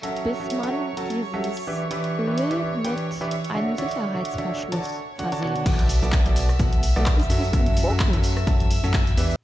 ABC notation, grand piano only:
X:1
M:4/4
L:1/16
Q:"Swing 16ths" 1/4=128
K:F#phr
V:1 name="Grand piano"
[F,CFAe]3 [F,CFAe]2 [F,CFAe]2 z [F,CFAa]2 z [F,CFAe] z2 [E,DGBe] z | [E,DGBe]3 [E,DGBe]2 [E,DGBe]2 z [E,DGBg]2 z [E,DGBe] z2 [D,DFce] z | [D,DFce]3 [D,DFce]2 [D,DFce]2 z [D,DFca]2 z2 [D,DFcf] [D,DFca] [B,,DFcf]2 | [B,,B,FAd]3 [B,,B,FAd]2 [B,,B,FAd]2 z [B,,B,FAf]2 z [B,,B,FAd] z2 [F,CFAe] z |
[F,CFAe]3 [F,CFAe]2 [F,CFAe]2 z [F,CFAa]2 z [F,CFAe] z2 [E,DGBe] z |]